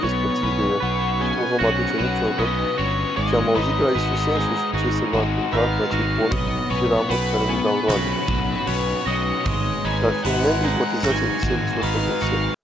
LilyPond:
<<
  \new Staff \with { instrumentName = "Lead electric guitar" } { \time 4/4 \key b \major \tempo 4 = 76 cis''4. gis''8 fis''4 dis''8 cis''8 | dis''8 dis''4. r4 eis''8 eis''8 | dis''8 cis''8 b'4 b'4 cis''8 dis''8 | dis''8 gis''8 fis''8 fis''8 gis''4 eis''8 eis''8 | }
  \new Staff \with { instrumentName = "Clean electric guitar" } { \time 4/4 \key b \major cis''4 b'8 gis'4 r8 fis'4 | cis''4 b'8 gis'4 r8 fis'4 | cis''4 b'8 gis'4 r8 fis'4 | cis''4 b'8 gis'4 r8 fis'4 | }
  \new Staff \with { instrumentName = "Overdriven electric guitar" } { \time 4/4 \key b \major b8 b'8 fis'8 b8 cis'8 fis'8 b'8 cis'8 | gis8 b'8 fis'8 gis8 dis'8 fis'8 b'8 dis'8 | b8 b'8 fis'8 b8 cis'8 fis'8 b'8 cis'8 | gis8 b'8 fis'8 gis8 dis'8 fis'8 b'8 dis'8 | }
  \new Staff \with { instrumentName = "Clean electric guitar" } { \time 4/4 \key b \major b8 cis'8 b8 cis'8 fis'8 b8 cis'8 fis'8 | gis8 dis'8 gis8 dis'8 fis'8 gis8 dis'8 fis'8 | b8 cis'8 b8 cis'8 fis'8 b8 cis'8 fis'8 | gis8 dis'8 gis8 dis'8 fis'8 gis8 dis'8 fis'8 | }
  \new Staff \with { instrumentName = "Fingered electric bass" } { \clef bass \time 4/4 \key b \major b,,8 b,,8 b,,4 b,,8 b,,8 b,,8 g,,8 | gis,,8 gis,,8 gis,,4 gis,,8 gis,,8 gis,,8 gis,,8 | b,,8 b,,8 b,,4 b,,8 b,,8 b,,8 b,,8 | gis,,8 gis,,8 gis,,4 gis,,8 gis,,8 gis,,8 gis,,8 | }
  \new DrumStaff \with { instrumentName = "Drums" } \drummode { \time 4/4 r4 r4 r4 r4 | r4 r4 r4 r4 | <hho bd>4 hho4 <hho sn>8 bd8 hho4 | <hho bd>4 hho4 <hho sn>8 bd8 hho4 | }
>>